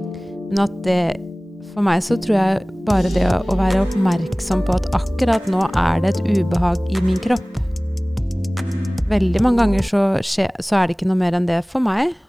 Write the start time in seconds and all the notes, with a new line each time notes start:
Already playing: E3 G#3 D4 F4 A4 D5
2.09 E3 G#3 D4 F4
2.90 G1 G3 A3 B3 F#4 G4, kick, closed hi-hat, crash
3.11 closed hi-hat
3.30 G1 A3 A4, kick, closed hi-hat
3.51 closed hi-hat
3.71 B3 B4, clap, closed hi-hat
3.91 closed hi-hat
4.12 closed hi-hat
4.32 G1, kick, closed hi-hat
4.51 D4 D5, closed hi-hat
4.72 D2, kick, closed hi-hat
4.93 kick, closed hi-hat
5.06 closed hi-hat
5.20 closed hi-hat
5.34 clap, closed hi-hat
5.47 closed hi-hat
5.61 closed hi-hat
5.74 F#2 C4 C5, kick, closed hi-hat
6.14 F#3 A3 C4 E4 A4, closed hi-hat
6.35 closed hi-hat
6.55 D2, kick, closed hi-hat
6.75 closed hi-hat
6.96 clap, closed hi-hat
7.16 closed hi-hat
7.36 closed hi-hat
7.57 D2, kick, closed hi-hat
7.76 closed hi-hat
7.97 closed hi-hat
8.17 F#2 F#3 C4 E4, kick, closed hi-hat
8.31 closed hi-hat
8.44 closed hi-hat
8.58 F#3 B3 C4 E4, clap, closed hi-hat
8.71 closed hi-hat
8.85 closed hi-hat
8.98 D2, kick, closed hi-hat
9.39 G1 G3 A3 B3 F#4 G4, kick, closed hi-hat
9.59 closed hi-hat
9.72 B4
9.79 G1 A3 A4, kick, closed hi-hat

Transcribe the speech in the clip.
Men at det For meg så tror jeg bare det å, å være oppmerksom på at akkurat nå er det et ubehag i min kropp. Veldig mange ganger så, skje, så er det ikke noe mer enn det for meg.